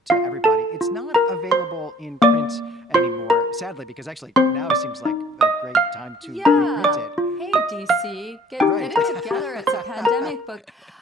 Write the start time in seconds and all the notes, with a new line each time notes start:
0.10 F4 F5
0.44 A4 A5
0.81 F4
1.14 A#4 A#5
1.51 C5 C6
2.22 A#3 D5 D6
2.94 F4 C5 C6
3.30 A#4 A#5
4.36 C4 C5 C6
4.70 D5 D6
5.05 D#4
5.41 D#5 D#6
5.75 F5 F6
6.45 D4 A#4 A#5
6.84 D5 D6
7.18 F4
7.53 D#5 D#6
7.89 F5 F6
8.60 D#4 G4 G5
8.96 A#4 A#5
9.31 G4
9.67 C5 C6
10.05 A#4 A#5